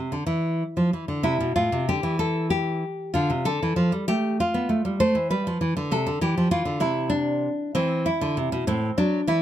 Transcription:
nylon-string guitar
Already playing: C3 E4
0.12 D3
0.27 E3
0.77 F3
0.93 E3
1.08 D3
1.23 C3 E4
1.40 B2
1.56 A2 F4
1.72 C3
1.89 D3 G4
2.03 E3
2.19 A4
2.50 G4
3.14 D3 F4
3.30 C3
3.45 D3 A4
3.63 E3
3.76 F3
3.92 G3
4.08 A3 G4
4.40 F4
4.54 B3
4.69 A3
4.85 G3
5.00 A3 C5
5.15 E3
5.31 G3 B4
5.47 F3
5.61 E3
5.77 D3
5.91 C3 A4
6.07 D3
6.21 E3 G4
6.38 F3
6.51 E3 F4
6.65 D3
6.80 C3 E4
7.10 D4
7.75 E3 C4
8.06 E4
8.21 D3
8.37 C3
8.52 B2
8.67 A2 C4
8.98 F#3 D4
9.27 E3 E4

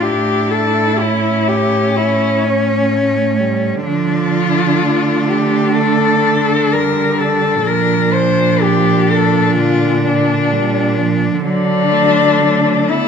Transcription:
cello
Already playing: D4
0.02 A2 E4 G4
0.51 A4
0.99 C#4 E4
1.48 G4
1.95 C#4 E4
2.44 C#4
2.91 A3
3.39 G3
3.85 D3 F3 D4 F4
4.81 A3
5.29 G4
5.77 A4
6.73 G3 A#4
7.19 A4
7.66 A#2 F3 D4 A#4
8.13 C5
8.62 G4
9.11 A4
9.56 D3 F4
10.05 D4
10.51 G3
10.97 F3
11.43 D3 F#3 D4
11.91 A3
12.40 F#3 A3
12.88 A3 B3 E4

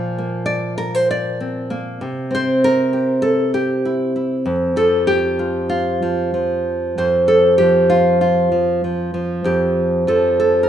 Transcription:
nylon-string guitar
Already playing: A#2 F3 A#3 F5
0.18 A#3
0.46 D5
0.78 A#4
0.95 C5
1.11 D5
1.40 C4
1.70 A#3
2.01 C3
2.31 C4 C5
2.64 A#4
2.93 G4
3.22 A4
3.54 G4
3.85 E4
4.16 E4
4.46 F2
4.76 F3 A4
5.07 G4
5.39 F4
5.69 F4
6.02 F3
6.34 F3
6.98 F2 C5
7.28 A4
7.58 F3 G4
7.90 F4
8.21 F4
8.52 F3
8.84 F3
9.14 F3
9.44 F2 G4
10.07 F3 A4
10.40 A4
10.63 A#4

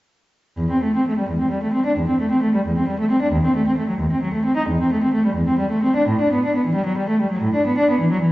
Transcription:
cello
0.57 E2
0.70 C4
0.83 A3
0.96 C4
1.08 A3
1.19 G3
1.29 E2
1.41 C4
1.51 G3
1.63 A3
1.73 C4
1.86 D4
1.98 E2
2.09 C4
2.20 A3
2.31 C4
2.42 A3
2.55 G3
2.66 E2
2.78 C4
2.88 G3
2.99 A3
3.11 C4
3.22 D4
3.32 D#2
3.45 C4
3.56 A3
3.67 C4
3.77 A3
3.89 F#3
4.00 D#2
4.12 C4
4.22 F#3
4.34 A3
4.45 C4
4.56 D#4
4.68 E2
4.81 C4
4.92 A3
5.03 C4
5.14 A3
5.26 G3
5.35 E2
5.48 C4
5.59 G3
5.71 A3
5.83 C4
5.96 D4
6.08 A2
6.21 D4
6.33 B3
6.45 D4
6.55 B3
6.66 E3
6.74 G3
6.86 F#3
6.98 G3
7.09 A3
7.21 G3
7.32 F#3
7.43 A2
7.54 D4
7.66 B3
7.78 D4
7.90 B3
8.00 E3
8.11 F#3
8.21 E3

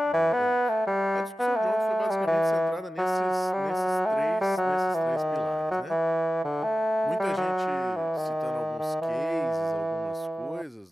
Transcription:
bassoon
Already playing: D4
0.13 E3
0.33 B3
0.69 A3
0.87 G3
1.39 B3
1.56 A3
2.10 G3
2.27 E3
2.98 F#3
3.53 G3
3.69 F#3
4.06 A3
4.41 G3
4.58 F#3
4.94 E3
5.16 D#3
5.71 F#3
5.90 E3
6.44 D3
6.63 A3
7.20 G3
7.37 F#3
7.96 E3
8.17 D#3
8.79 D#3
9.01 E3

